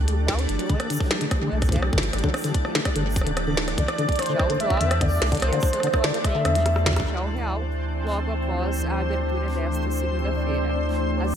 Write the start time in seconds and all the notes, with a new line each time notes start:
Already playing: D2 E3 A3 D4 G4 A4 D5
0.08 closed hi-hat
0.28 kick, snare
0.39 closed hi-hat
0.49 G1 E3, closed hi-hat
0.59 closed hi-hat
0.70 D3, kick, closed hi-hat
0.80 cross-stick, closed hi-hat
0.90 D3, closed hi-hat
1.00 kick
1.11 snare
1.21 D3, closed hi-hat
1.31 kick, cross-stick, closed hi-hat
1.42 D3
1.52 B1
1.62 kick, cross-stick, closed hi-hat
1.69 D3, kick, closed hi-hat
1.76 kick
1.82 cross-stick
1.93 G1 D3, kick
1.98 snare
2.03 closed hi-hat
2.13 G1, cross-stick, closed hi-hat
2.19 closed hi-hat
2.24 D3, kick
2.34 cross-stick, closed hi-hat
2.44 D3, closed hi-hat
2.55 kick, closed hi-hat
2.65 cross-stick
2.75 D3, snare
2.85 kick, cross-stick, closed hi-hat
2.96 G1 D3, closed hi-hat
3.16 D1, kick, closed hi-hat
3.21 cross-stick
3.27 D3, closed hi-hat
3.37 cross-stick, closed hi-hat
3.47 D3
3.57 snare
3.68 cross-stick, closed hi-hat
3.78 C2 D3 D5, kick, closed hi-hat
3.88 cross-stick, closed hi-hat
3.98 D3, closed hi-hat
4.09 kick, closed hi-hat
4.12 closed hi-hat
4.16 cross-stick, closed hi-hat
4.19 C5, closed hi-hat
4.22 closed hi-hat
4.26 D3, closed hi-hat
4.40 kick, cross-stick
4.50 D3, closed hi-hat
4.60 E5, closed hi-hat
4.70 kick, cross-stick
4.74 cross-stick
4.77 E2 D3, cross-stick, closed hi-hat
4.91 cross-stick, closed hi-hat
5.01 D3 D5, kick, closed hi-hat
5.22 C2, cross-stick, snare
5.26 C5
5.32 D3, kick, closed hi-hat
5.35 closed hi-hat
5.37 closed hi-hat
5.40 C2, cross-stick, closed hi-hat
5.42 C5, closed hi-hat
5.52 D3, closed hi-hat
5.63 kick
5.73 cross-stick, closed hi-hat
5.80 D3, cross-stick, closed hi-hat
5.87 cross-stick
5.94 kick, cross-stick
6.04 D3 D5, snare
6.14 closed hi-hat
6.24 E5, kick, cross-stick, closed hi-hat
6.35 D3
6.45 E2, cross-stick, closed hi-hat
6.55 A3, closed hi-hat
6.66 cross-stick, closed hi-hat
6.76 cross-stick
6.86 D3, kick, cross-stick, snare, closed hi-hat
6.93 kick, cross-stick, closed hi-hat
7.00 kick
7.07 D2 C4 C5
7.53 A3
7.58 G4
7.99 D4
10.36 D5
10.97 C5
11.18 D5